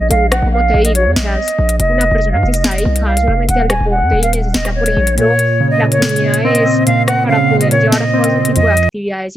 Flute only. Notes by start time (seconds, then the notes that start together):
0.10 F5
0.31 F#5
0.53 F5
0.84 D#5
0.95 C#5
1.16 D#5
1.80 D#5
2.32 F5
2.54 D#5
3.06 F5
3.49 F#5
3.70 G#5
3.91 F#5
4.23 F5
4.54 D#5
4.76 C#5
5.18 C#5
5.71 D#5
5.92 C#5
6.44 D#5
6.86 F5
7.07 F#5
7.29 F5
7.60 D#5
7.71 C#5
7.92 D#5
8.56 D#5